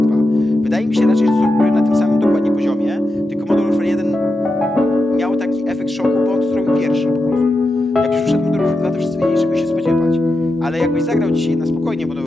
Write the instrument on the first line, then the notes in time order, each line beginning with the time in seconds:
reed electric piano
Already playing: A3 D4 F#4 G#4 B4
0.96 A3 D4 F#4 B4
1.28 A5
1.44 G#5
1.59 A3 D4 F#4 D5 F#5
1.91 D5
2.22 G#3 D4 E4 F#4 C#5
3.50 G#3 D4 E4 F#4 C#5
4.13 C#5 E5
4.45 D5 F#5
4.61 E5 G#5
4.76 B3 D4 A4 C#5
6.04 B3 D4 A4 C#5
6.67 B3 D4 A4 C#5
7.32 B3 G#4
7.96 G#4 E5
8.26 E3 G#3 D4
8.59 F#4 D5
9.22 E4 C#5
9.85 E3 B3 E4 B4
10.80 D4 B4
11.12 E3 B3 E4 G#4